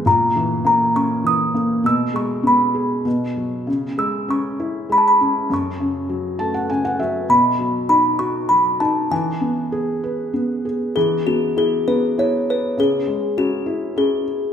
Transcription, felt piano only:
X:1
M:3/4
L:1/16
Q:1/4=100
K:E
V:1 name="Felt piano"
z12 | z12 | z12 | z6 a f g f e2 |
z12 | z12 | z12 | z12 |]
V:2 name="Felt piano"
^A,,2 E,2 ^A,2 C2 E,2 A,2 | B,,2 G,2 B,2 G2 B,,2 F,2 | C,2 G,2 C2 E2 G,2 C2 | F,,2 C,2 F,2 A,2 C,2 F,2 |
B,,2 F,2 D2 F2 F,2 D2 | E,2 B,2 G2 B2 B,2 G2 | E,2 B,2 E2 B,2 E4 | C,2 G,2 C2 E2 C4 |]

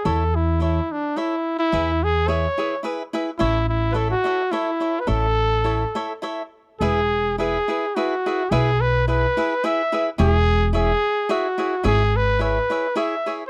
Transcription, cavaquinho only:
X:1
M:3/4
L:1/8
Q:1/4=107
K:A
V:1 name="Cavaquinho"
[EAce] z [EAce] z [EAce] z | [EGBe] z [EGBe] [EGBe] [EGBe] [EGBe] | [EAce] z [EAce] [EAce] [EAce] [EAce] | [EAce] z [EAce] [EAce] [EAce] z |
[K:E] [EGBe] z [EGBe] [EGBe] [EGBe] [EGBe] | [EGBe] z [EGBe] [EGBe] [EGBe] [EGBe] | [EGce] z [EGce] z [EGce] [EGce] | [EGce] z [EGce] [EGce] [EGce] [EGce] |]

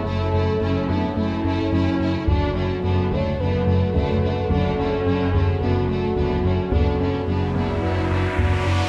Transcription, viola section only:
X:1
M:4/4
L:1/8
Q:1/4=108
K:Dlyd
V:1 name="Viola section"
A,2 C B, A, C3 | D C B, A, B, A,3 | D C3 B, A, B, C | D C B, E3 D B, |]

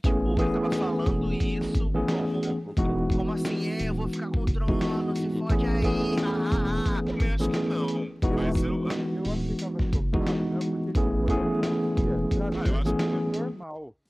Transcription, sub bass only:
X:1
M:4/4
L:1/16
Q:"Swing 16ths" 1/4=88
K:Alyd
V:1 name="Sub bass" clef=bass
A,,,3 z3 E,,,2 z G,,, G,,,2 z4 | E,,,3 z3 D,,,2 z F,,, F,,,2 z4 | A,,,3 z3 E,,,2 z G,,, G,,,2 z4 | E,,,3 z3 D,,,2 z F,,, F,,,2 z4 |
A,,,3 z3 E,,,2 z G,,, G,,,2 z4 |]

